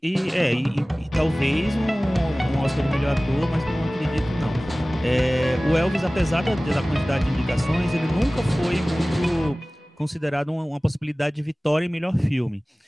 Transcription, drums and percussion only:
0.15 snare medium
0.27 snare medium
0.40 high tom medium
0.52 high tom medium
0.65 mid tom medium
0.77 mid tom medium
0.90 floor tom medium
1.14 kick medium
1.14 floor tom medium
1.53 floor tom medium
2.03 floor tom medium
2.15 kick loud
2.15 floor tom medium
2.42 mid tom medium
2.54 floor tom medium
2.54 mid tom medium
2.67 snare medium
2.80 floor tom medium
2.91 floor tom medium
3.17 kick medium
3.17 floor tom medium
3.54 floor tom medium
4.05 floor tom medium
4.18 kick loud
4.18 floor tom medium
4.42 mid tom medium
4.55 floor tom medium
4.55 mid tom medium
4.68 snare medium
4.80 floor tom medium
4.93 floor tom medium
5.18 kick medium
5.18 floor tom medium
5.56 floor tom medium
6.07 floor tom medium
6.19 kick loud
6.19 floor tom medium
6.45 mid tom medium
6.58 floor tom medium
6.58 mid tom medium
6.71 snare medium
6.84 floor tom medium
6.96 floor tom medium
7.21 kick medium
7.21 floor tom medium
7.35 floor tom medium
7.60 floor tom medium
8.09 floor tom medium
8.22 kick loud
8.22 snare medium
8.35 snare soft
8.48 snare medium
8.62 snare medium
8.73 snare medium
8.87 snare medium
8.99 snare medium
9.12 snare medium
9.25 snare medium

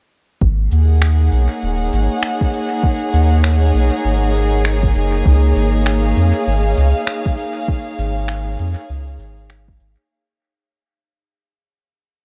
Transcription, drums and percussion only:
0.41 kick loud
0.71 cabasa medium
1.02 finger snap medium
1.32 cabasa soft
1.93 cabasa soft
2.23 finger snap medium
2.41 kick loud
2.53 cabasa soft
2.83 kick loud
3.14 cabasa medium
3.44 finger snap medium
3.74 cabasa medium
4.35 cabasa soft
4.65 finger snap medium
4.83 kick loud
4.95 cabasa medium
5.26 kick loud
5.56 cabasa medium
5.86 finger snap medium
6.16 cabasa medium
6.77 cabasa soft
7.07 finger snap medium
7.26 kick loud
7.37 cabasa medium
7.68 kick loud
7.98 cabasa soft
8.28 finger snap medium
8.59 cabasa medium
9.19 cabasa soft
9.50 finger snap medium
9.68 kick loud
9.80 cabasa soft

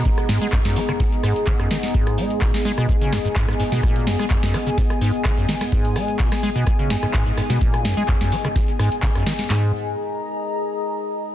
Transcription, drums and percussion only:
0.05 kick loud
0.05 closed hi-hat medium
0.18 cross-stick medium
0.18 closed hi-hat soft
0.29 snare medium
0.29 open hi-hat loud
0.41 closed hi-hat soft
0.53 kick loud
0.53 cross-stick medium
0.53 clap loud
0.53 closed hi-hat medium
0.65 snare medium
0.65 closed hi-hat soft
0.76 open hi-hat loud
0.89 cross-stick medium
0.89 closed hi-hat soft
1.00 kick loud
1.00 snare soft
1.00 closed hi-hat medium
1.12 closed hi-hat soft
1.23 cross-stick medium
1.23 open hi-hat loud
1.36 closed hi-hat soft
1.47 kick loud
1.47 clap loud
1.47 closed hi-hat medium
1.60 cross-stick medium
1.60 closed hi-hat soft
1.71 snare medium
1.71 open hi-hat loud
1.83 snare medium
1.83 closed hi-hat soft
1.94 kick loud
1.94 closed hi-hat medium
2.07 cross-stick medium
2.07 closed hi-hat soft
2.18 open hi-hat loud
2.30 closed hi-hat soft
2.41 kick loud
2.41 cross-stick medium
2.41 clap loud
2.41 closed hi-hat medium
2.54 snare medium
2.54 closed hi-hat soft
2.65 open hi-hat loud
2.78 cross-stick medium
2.78 closed hi-hat soft
2.89 kick loud
2.89 closed hi-hat medium
3.01 closed hi-hat soft
3.13 cross-stick medium
3.13 snare medium
3.13 open hi-hat loud
3.25 closed hi-hat soft
3.36 kick loud
3.36 clap loud
3.36 closed hi-hat medium
3.48 cross-stick medium
3.48 closed hi-hat soft
3.60 open hi-hat loud
3.72 snare medium
3.72 closed hi-hat soft
3.83 kick loud
3.83 cross-stick medium
3.83 closed hi-hat medium
3.96 closed hi-hat soft
4.07 snare medium
4.07 open hi-hat loud
4.19 cross-stick medium
4.19 closed hi-hat soft
4.30 kick loud
4.30 clap loud
4.30 closed hi-hat medium
4.43 snare medium
4.43 closed hi-hat soft
4.54 cross-stick medium
4.54 open hi-hat loud
4.67 closed hi-hat soft
4.78 kick loud
4.78 snare soft
4.78 closed hi-hat medium
4.90 cross-stick medium
4.90 closed hi-hat soft
5.01 open hi-hat loud
5.14 closed hi-hat soft
5.25 kick loud
5.25 cross-stick medium
5.25 clap loud
5.25 closed hi-hat medium
5.37 closed hi-hat soft
5.49 snare medium
5.49 open hi-hat loud
5.61 cross-stick medium
5.61 snare medium
5.61 closed hi-hat soft
5.72 kick loud
5.72 closed hi-hat medium
5.85 closed hi-hat soft
5.96 cross-stick medium
5.96 open hi-hat loud
6.08 closed hi-hat soft
6.19 kick loud
6.19 clap loud
6.19 closed hi-hat medium
6.32 cross-stick medium
6.32 snare medium
6.32 closed hi-hat soft
6.43 open hi-hat loud
6.56 closed hi-hat soft
6.67 kick loud
6.67 cross-stick medium
6.67 closed hi-hat medium
6.79 closed hi-hat soft
6.90 snare medium
6.90 open hi-hat loud
7.03 cross-stick medium
7.03 closed hi-hat soft
7.14 kick loud
7.14 clap loud
7.14 closed hi-hat medium
7.26 closed hi-hat soft
7.38 cross-stick medium
7.38 open hi-hat loud
7.50 snare medium
7.50 closed hi-hat soft
7.61 kick loud
7.61 closed hi-hat medium
7.74 cross-stick medium
7.74 closed hi-hat soft
7.85 snare medium
7.85 open hi-hat loud
7.97 closed hi-hat soft
8.08 kick loud
8.08 cross-stick medium
8.08 clap loud
8.08 closed hi-hat medium
8.21 snare medium
8.21 closed hi-hat soft
8.32 open hi-hat loud
8.45 cross-stick medium
8.45 closed hi-hat soft
8.56 kick loud
8.56 snare soft
8.56 closed hi-hat medium
8.68 closed hi-hat soft
8.79 cross-stick medium
8.79 open hi-hat loud
8.92 closed hi-hat soft
9.03 kick loud
9.03 clap loud
9.03 closed hi-hat medium
9.15 cross-stick medium
9.15 closed hi-hat soft
9.26 snare medium
9.26 open hi-hat loud
9.39 snare medium
9.39 closed hi-hat soft
9.50 snare loud
9.50 clap medium

